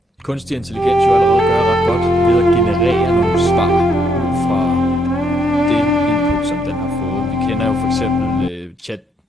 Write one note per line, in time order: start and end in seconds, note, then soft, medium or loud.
0.22 6.08 F1 medium
0.77 1.41 G4 medium
1.39 1.90 A4 medium
1.88 2.92 F4 medium
2.91 3.07 G4 medium
3.08 3.24 F4 medium
3.22 3.36 A4 medium
3.35 3.48 F4 medium
3.46 3.60 G4 medium
3.58 3.70 F4 medium
3.69 3.81 G4 medium
3.80 3.94 F4 medium
3.93 4.08 D4 medium
4.06 5.07 C4 medium
5.05 6.71 D4 medium
6.09 8.48 F1 medium
6.70 8.48 C4 medium